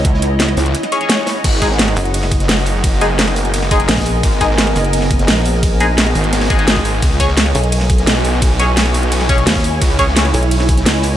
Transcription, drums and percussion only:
0.05 kick, closed hi-hat
0.14 snare
0.22 closed hi-hat
0.40 snare, closed hi-hat
0.48 snare
0.57 snare, closed hi-hat, open hi-hat
0.66 closed hi-hat
0.74 snare, closed hi-hat
0.83 snare, closed hi-hat
0.92 closed hi-hat
1.01 closed hi-hat
1.09 snare, closed hi-hat
1.26 snare, closed hi-hat, open hi-hat
1.44 kick, closed hi-hat, crash, ride
1.53 closed hi-hat
1.62 kick, closed hi-hat, ride
1.71 snare
1.78 snare, closed hi-hat, ride
1.88 snare
1.96 closed hi-hat, open hi-hat, ride
2.05 closed hi-hat
2.14 closed hi-hat, open hi-hat, ride
2.23 snare
2.32 kick, closed hi-hat, ride
2.40 snare, closed hi-hat
2.49 snare, closed hi-hat, ride
2.66 closed hi-hat, open hi-hat, ride
2.75 snare
2.84 kick, closed hi-hat, ride
3.01 closed hi-hat, ride
3.19 snare, closed hi-hat, ride
3.27 snare
3.36 snare, closed hi-hat, open hi-hat, ride
3.45 closed hi-hat
3.54 closed hi-hat, ride
3.62 snare
3.71 kick, closed hi-hat, ride
3.80 closed hi-hat
3.88 snare, closed hi-hat, ride
3.92 snare, closed hi-hat
3.97 kick, snare, closed hi-hat
4.01 snare, closed hi-hat
4.05 closed hi-hat, open hi-hat, ride
4.23 kick, closed hi-hat, ride
4.32 closed hi-hat
4.41 kick, closed hi-hat, ride
4.51 snare
4.58 snare, closed hi-hat, ride
4.67 snare
4.76 closed hi-hat, open hi-hat, ride
4.84 closed hi-hat
4.93 closed hi-hat, open hi-hat, ride
5.02 snare
5.11 kick, closed hi-hat, ride
5.19 snare, closed hi-hat
5.28 snare, closed hi-hat, ride
5.45 closed hi-hat, open hi-hat, ride
5.54 snare
5.63 kick, closed hi-hat, ride
5.80 closed hi-hat, ride
5.98 snare, closed hi-hat, ride
6.07 snare
6.15 snare, closed hi-hat, open hi-hat, ride
6.24 closed hi-hat
6.33 snare, closed hi-hat, ride
6.41 snare, closed hi-hat
6.45 snare, closed hi-hat
6.50 kick, closed hi-hat, ride
6.59 closed hi-hat
6.67 snare, closed hi-hat, ride
6.76 kick
6.85 closed hi-hat, open hi-hat, ride
7.02 kick, closed hi-hat, ride
7.12 closed hi-hat
7.20 kick, closed hi-hat, ride
7.28 snare
7.37 snare, closed hi-hat, ride
7.46 snare
7.55 closed hi-hat, open hi-hat, ride
7.64 closed hi-hat
7.72 closed hi-hat, open hi-hat, ride
7.81 snare
7.90 kick, closed hi-hat, ride
7.98 snare, closed hi-hat
8.07 snare, closed hi-hat, ride
8.25 closed hi-hat, open hi-hat, ride
8.34 snare
8.42 kick, closed hi-hat, ride
8.59 closed hi-hat, ride
8.77 snare, closed hi-hat, ride
8.86 snare
8.94 snare, closed hi-hat, open hi-hat, ride
9.03 closed hi-hat
9.12 closed hi-hat, ride
9.20 snare, closed hi-hat
9.29 kick, closed hi-hat, ride
9.38 closed hi-hat
9.46 snare, closed hi-hat, ride
9.51 snare, closed hi-hat
9.55 kick, snare, closed hi-hat
9.59 snare, closed hi-hat
9.64 closed hi-hat, open hi-hat, ride
9.81 kick, closed hi-hat, ride
9.90 closed hi-hat
9.99 kick, closed hi-hat, ride
10.08 snare
10.16 snare, closed hi-hat, ride
10.25 snare
10.34 closed hi-hat, open hi-hat, ride
10.43 closed hi-hat
10.51 closed hi-hat, open hi-hat, ride
10.60 snare
10.69 kick, closed hi-hat, ride
10.77 snare, closed hi-hat
10.86 snare, closed hi-hat, ride
11.03 closed hi-hat, open hi-hat, ride
11.12 snare

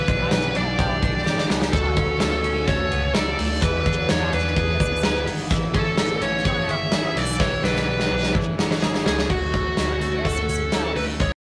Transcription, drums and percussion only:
0.08 kick, ride
0.31 snare, ride
0.55 ride
0.79 kick, ride
1.03 kick, ride
1.26 snare
1.38 snare
1.50 snare
1.62 snare
1.73 kick, ride
1.97 kick, ride
2.20 snare, ride
2.44 ride
2.68 kick, snare, ride
2.92 ride
3.15 snare, ride
3.39 open hi-hat, ride
3.62 kick, hi-hat pedal, ride
3.86 kick, ride
4.09 snare, ride
4.33 ride
4.56 kick, ride
4.80 kick, ride
5.03 snare, ride
5.27 open hi-hat, ride
5.51 kick, hi-hat pedal, ride
5.74 kick, ride
5.97 snare, ride
6.22 ride
6.45 kick, ride
6.69 ride
6.92 snare, ride
7.17 open hi-hat, ride
7.40 kick, snare
7.64 snare
7.76 snare
8.00 snare
8.23 snare
8.35 kick
8.59 snare
8.71 snare
8.82 snare
8.94 snare
9.06 snare
9.19 snare
9.30 kick, crash
9.54 kick, closed hi-hat
9.77 snare, closed hi-hat
10.01 closed hi-hat
10.25 kick, closed hi-hat
10.49 closed hi-hat
10.72 snare, closed hi-hat
10.96 open hi-hat
11.20 kick, closed hi-hat

